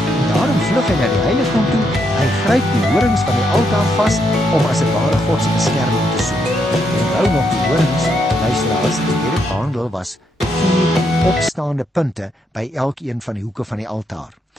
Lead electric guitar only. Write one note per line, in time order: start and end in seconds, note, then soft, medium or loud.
0.07 0.57 D#4 loud
0.61 1.63 E4 medium
1.95 2.21 E5 medium
2.21 2.46 D5 medium
2.48 2.81 G5 medium
2.83 3.70 F#5 medium
3.70 4.07 E5 medium
4.07 4.32 E5 loud
4.34 5.36 C#5 medium
6.20 6.45 D#5 medium
6.46 7.28 C#5 medium
7.25 7.66 F#5 loud
7.64 8.01 E5 medium
8.05 9.06 F#5 medium
10.97 11.37 F#5 loud
11.37 11.49 E5 loud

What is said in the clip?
en daarom vlug hy na die heiligdom toe. Hy gryp die horings van die altaar vas om as dit ware God se beskerming te soek. Jy onthou nog die horings, luisteraars, ek het dit behandel was 4 opstaande punte by elkeen van die hoeke van die altaar.